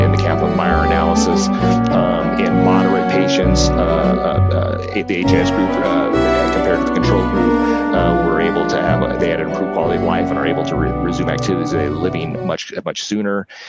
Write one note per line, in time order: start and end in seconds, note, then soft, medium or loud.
0.00 0.52 G1 medium
0.00 0.23 D3 medium
0.00 0.24 F#3 medium
0.00 1.57 F#3 medium
0.00 0.68 G3 medium
0.00 1.56 B3 medium
0.00 0.24 D4 medium
0.00 0.20 D5 medium
0.00 2.53 D5 medium
0.00 1.61 G5 medium
0.23 0.39 E3 medium
0.23 0.40 G3 medium
0.23 0.39 E4 medium
0.23 0.38 E5 medium
0.39 0.69 F#3 medium
0.39 0.54 A3 medium
0.39 0.63 F#4 medium
0.39 0.62 F#5 medium
0.39 0.67 F#5 medium
0.63 0.70 A4 medium
0.68 1.43 D2 medium
0.68 1.14 G3 medium
0.68 1.13 B3 medium
0.68 1.58 B3 medium
0.68 1.15 G4 medium
0.68 1.12 G5 medium
1.15 1.21 A3 medium
1.15 1.22 C#4 medium
1.15 1.22 A4 medium
1.15 1.29 A5 medium
1.28 1.60 G3 medium
1.28 1.44 B3 medium
1.28 1.40 G4 medium
1.28 1.52 F#5 medium
1.28 1.57 G5 medium
1.58 2.33 A#1 medium
1.58 1.68 F#3 medium
1.58 4.92 F#3 medium
1.58 2.49 A#3 medium
1.58 1.74 A#3 medium
1.58 3.43 C#4 medium
1.58 1.69 F#4 medium
1.58 1.87 F#5 medium
1.58 4.95 F#5 medium
1.90 1.99 D3 medium
1.90 2.04 F#3 medium
1.90 1.98 D4 medium
1.90 2.18 D5 medium
2.20 2.29 E3 medium
2.20 2.34 G3 medium
2.20 2.29 E4 medium
2.20 2.49 E5 medium
2.20 2.43 F#5 medium
2.45 2.51 G4 medium
2.50 3.24 A#1 medium
2.50 3.10 F#3 medium
2.50 3.10 A#3 medium
2.50 3.42 C#4 medium
2.50 3.12 F#4 medium
2.50 3.42 C#5 medium
2.50 3.07 F#5 medium
3.11 3.20 C#3 medium
3.11 3.27 E3 medium
3.11 3.20 C#4 medium
3.11 3.40 C#5 medium
3.11 3.34 F#5 medium
3.42 4.15 B1 medium
3.42 3.86 D3 medium
3.42 3.87 F#3 medium
3.42 4.95 B3 medium
3.42 4.31 B3 medium
3.42 3.86 D4 medium
3.42 4.93 D5 medium
3.42 3.84 D5 medium
3.87 4.02 E3 medium
3.87 4.03 G3 medium
3.87 3.94 E4 medium
3.87 4.01 E5 medium
4.02 4.10 F#3 medium
4.02 4.17 A3 medium
4.02 4.11 F#4 medium
4.02 4.25 F#5 medium
4.02 4.30 F#5 medium
4.33 5.06 F#1 medium
4.33 4.62 F#3 medium
4.63 4.71 A3 medium
4.93 5.23 B3 medium
4.93 5.16 F#5 medium
5.22 5.96 F#1 medium
5.22 6.99 F#3 medium
5.22 5.65 A#3 medium
5.22 6.13 C#4 medium
5.22 5.66 C#4 medium
5.22 6.14 C#4 medium
5.22 5.65 A#4 loud
5.22 6.15 E5 medium
5.22 6.15 G5 medium
5.22 5.65 A#5 medium
5.68 5.83 B3 medium
5.68 5.83 D4 medium
5.68 5.76 B4 medium
5.68 5.82 B5 medium
5.83 6.12 C#4 medium
5.83 6.13 E4 medium
5.83 5.92 C#5 medium
5.83 6.05 E5 medium
5.83 6.11 C#6 medium
6.12 6.86 B1 medium
6.12 7.91 B3 medium
6.12 9.79 D4 medium
6.12 6.56 E4 medium
6.12 6.57 G4 medium
6.12 9.79 D5 medium
6.12 6.57 E5 loud
6.12 7.03 F#5 medium
6.12 6.55 E6 medium
6.57 6.64 D4 medium
6.57 6.73 F#4 medium
6.57 6.73 D5 medium
6.57 6.72 D6 medium
6.73 6.82 C#4 medium
6.73 7.03 E4 medium
6.73 6.81 C#5 medium
6.73 6.96 D5 medium
6.73 7.01 C#6 medium
7.03 7.78 B1 medium
7.03 8.88 G#3 medium
7.03 7.33 B3 medium
7.03 7.18 F4 medium
7.03 7.33 B4 medium
7.03 8.87 F5 medium
7.03 7.31 B5 medium
7.33 7.94 A#3 medium
7.33 7.93 D4 medium
7.33 7.94 A#4 medium
7.33 7.91 A#5 medium
7.63 7.86 D5 medium
7.93 8.69 B1 medium
7.93 8.39 F3 medium
7.93 8.85 G#3 medium
7.93 8.40 B3 medium
7.93 8.39 F4 medium
7.93 8.36 F5 medium
8.40 8.46 G3 medium
8.40 8.48 B3 medium
8.40 8.56 G4 medium
8.40 8.54 G5 medium
8.55 8.86 F3 medium
8.55 8.70 A#3 medium
8.55 8.87 F4 medium
8.55 8.78 D5 medium
8.55 8.85 F5 medium
8.86 9.62 B1 medium
8.86 8.95 E3 medium
8.86 9.82 F#3 medium
8.86 9.00 G3 medium
8.86 9.77 B3 medium
8.86 8.95 E4 medium
8.86 9.15 E5 medium
8.86 12.34 F#5 medium
9.16 9.27 D3 medium
9.16 9.48 F#3 medium
9.16 9.26 D4 medium
9.16 9.46 D5 medium
9.48 9.57 E3 medium
9.48 9.80 G3 medium
9.48 9.58 E4 medium
9.48 9.72 D5 soft
9.48 9.77 E5 medium
9.79 10.57 F#1 medium
9.79 10.26 F#3 medium
9.79 11.69 G3 soft
9.79 10.76 A#3 soft
9.79 10.26 A#3 soft
9.79 10.74 C#4 medium
9.79 10.26 F#4 medium
9.79 10.76 E5 soft
9.79 10.23 F#5 medium
10.26 10.42 D3 soft
10.26 10.35 F#3 soft
10.26 10.43 D4 medium
10.26 10.41 D5 soft
10.42 10.73 C#3 soft
10.42 10.74 E3 soft
10.42 10.74 C#4 soft
10.42 10.72 C#5 soft
10.42 10.66 E5 soft
10.74 11.53 B1 medium
10.74 12.31 B2 soft
10.74 12.32 D3 medium
10.74 11.68 B3 medium
10.74 12.34 B3 soft
10.74 12.16 D4 medium
10.74 12.30 B4 soft
10.74 12.35 D5 soft
11.39 11.63 D5 soft
11.69 12.49 F#1 soft
11.69 11.84 F#3 soft
11.69 12.15 F#4 medium
12.02 12.17 E3 soft
12.19 12.25 G4 medium
12.34 12.49 F#3 soft
12.34 12.55 F#4 medium
12.34 12.55 D5 soft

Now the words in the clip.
in the Kaplan-Meier analysis um, in moderate patients. Uh, uh, uh the HNS group uh, compared to the control group uh, were able to have a, they had an improved quality of life and are able to re- resume activities they living much much sooner.